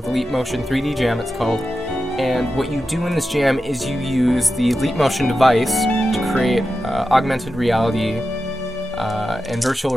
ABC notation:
X:1
M:2/4
L:1/16
Q:1/4=126
K:D
V:1 name="Violin"
d2 e2 d3 c | d e =f g ^f2 e e | f2 g f e3 d | c6 z2 |
d2 e2 d3 c | d e =f g ^f2 e e | f2 a g f2 e2 | d4 z4 |
d8- | d8 |]
V:2 name="Grand piano"
[D,,DFd]4 [B,,,DGd]4 | [_B,,,D_Ad]4 [=A,,,CE=A]4 | [^A,,,CEF]4 [B,,,=A,DF]4 | A,,,4 [A,EA]4 |
[D,,F,DA]4 [B,,,G,Dd]4 | [_B,,,_A,Dd]4 [=A,,,=A,CA]4 | [D,,A,DA]4 [A,,,A,CG]4 | D,,4 [A,DF]4 |
[D,,D,A,DFd]8- | [D,,D,A,DFd]8 |]
V:3 name="Cello" clef=bass
F4 G4- | G4 A4 | F4 D4 | E6 z2 |
F,4 G,4- | G,8 | A,4 G,4 | F,4 F,2 E,2 |
F,8- | F,8 |]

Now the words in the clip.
the Leap Motion 3D Jam. It's called, and what you do in this jam is you use the Leap Motion device to create uh, augmented reality uh, and virtual